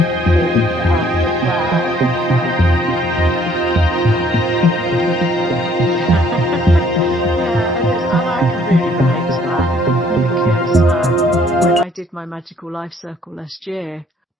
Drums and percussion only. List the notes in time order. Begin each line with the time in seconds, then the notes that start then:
10.74 shaker
10.89 shaker
11.04 shaker
11.18 shaker
11.33 shaker
11.47 shaker
11.62 shaker
11.76 claves, shaker